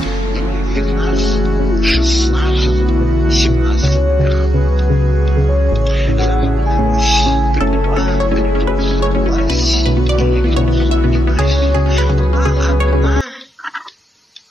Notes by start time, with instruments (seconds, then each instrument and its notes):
0.05 analog synth bass F#1, analog synth pad E3 A3 C#4 F#4, synth stab A3 C#4 E4 F#4 C#5, soft synth lead A4
0.41 synth stab A3 C#4 E4 F#4 C#5
0.75 synth stab A3 C#4 E4 F#4 C#5, soft synth lead G#4
1.12 synth stab A3 C#4 E4 F#4 C#5
1.59 synth stab A3 C#4 E4 F#4 C#5
1.70 soft synth lead E4
1.94 analog synth bass B1, synth stab B2 A3 B3 D4 F#4 B4, analog synth pad D3 B3 F#4
2.30 synth stab B2 A3 B3 D4 F#4 B4
2.41 soft synth lead F#4
2.65 synth stab B2 A3 B3 D4 F#4 B4
2.88 soft synth lead E4
3.00 synth stab B2 A3 B3 D4 F#4 B4
3.48 synth stab B2 A3 B3 D4 F#4 B4
3.83 analog synth bass C#2, analog synth pad C#3 F#3 G#4, synth stab C#3 C#4 F#4 G#4, soft synth lead C#5
4.19 synth stab C#3 C#4 F#4 G#4
4.53 synth stab C#3 C#4 F#4 G#4, soft synth lead B4
4.89 synth stab C#3 C#4 F#4 G#4
5.37 synth stab C#3 C#4 F#4 G#4
5.48 soft synth lead C#5
5.71 analog synth bass A1, synth stab A2 A3 C#4 E4 G#4 C#5, analog synth pad A3 E4
6.08 synth stab A2 A3 C#4 E4 G#4 C#5
6.19 soft synth lead F#5
6.42 synth stab A2 A3 C#4 E4 G#4 C#5
6.66 soft synth lead G#5
6.78 synth stab A2 A3 C#4 E4 G#4 C#5
7.26 synth stab A2 A3 C#4 E4 G#4 C#5
7.60 analog synth bass F#1, analog synth pad F#3 A3 E4, synth stab A3 C#4 E4 F#4 C#5, synth pluck A4, soft synth lead A4
7.73 synth pluck C#4
7.84 synth pluck C#4
7.96 synth stab A3 C#4 E4 F#4 C#5, synth pluck A4
8.08 synth pluck C#4
8.20 synth pluck C#5
8.31 synth stab A3 C#4 E4 F#4 C#5, synth pluck C#4, soft synth lead G#4
8.55 synth pluck C#4
8.67 synth stab A3 C#4 E4 F#4 C#5, synth pluck B4
8.79 synth pluck C#4
8.91 synth pluck C#4
9.02 synth pluck C#5
9.15 synth stab A3 C#4 E4 F#4 C#5, synth pluck C#4
9.26 synth pluck C#4, soft synth lead E4
9.38 synth pluck C#4
9.49 analog synth bass B1, synth stab B2 A3 B3 D4 F#4 B4, analog synth pad D3 B3 F#4, synth pluck B4
9.62 synth pluck B3
9.73 synth pluck B3
9.86 synth stab B2 A3 B3 D4 F#4 B4, synth pluck B4
9.97 synth pluck B3, soft synth lead F#4
10.09 synth pluck D5
10.20 synth stab B2 A3 B3 D4 F#4 B4, synth pluck B3
10.44 synth pluck B3, soft synth lead E4
10.56 synth stab B2 A3 B3 D4 F#4 B4, synth pluck C#5
10.68 synth pluck B3
10.80 synth pluck B3
10.91 synth pluck E5
11.04 synth stab B2 A3 B3 D4 F#4 B4, synth pluck B3
11.15 synth pluck B3
11.27 synth pluck B3
11.38 analog synth bass C#2, synth stab C#3 C#4 F#4 G#4, analog synth pad C#3 F#3 G#4, synth pluck G#4, soft synth lead C#5
11.51 synth pluck C#4
11.62 synth pluck C#4
11.74 synth stab C#3 C#4 F#4 G#4, synth pluck G#4
11.86 synth pluck C#4
11.98 synth pluck B4
12.09 synth stab C#3 C#4 F#4 G#4, synth pluck C#4, soft synth lead B4
12.33 synth pluck C#4
12.45 synth stab C#3 C#4 F#4 G#4, synth pluck G#4
12.57 synth pluck C#4
12.69 synth pluck C#4
12.80 synth pluck C#5
12.93 synth stab C#3 C#4 F#4 G#4, synth pluck C#4
13.04 synth pluck C#4, soft synth lead G#4
13.16 synth pluck C#4